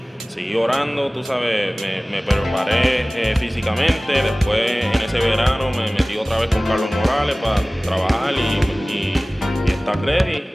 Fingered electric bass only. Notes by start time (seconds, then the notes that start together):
2.31 F1
2.71 F2
2.97 D2
3.24 C2
3.50 F1
3.62 F2
4.15 G1
4.82 G2
5.08 A1
5.20 G1
5.60 G1
5.73 G2
6.25 E1
6.52 F1
6.92 F2
7.18 D2
7.44 C2
7.71 F1
7.83 F2
8.36 G1
9.02 G2
9.29 G1
9.41 G1
9.94 G2
10.08 C2
10.20 G2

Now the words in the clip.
seguí orando, tú sabes, me, preparé eh, físicamente. Después en ese verano me metí otra vez con Carlos Morales para trabajar y, y- y estar ready.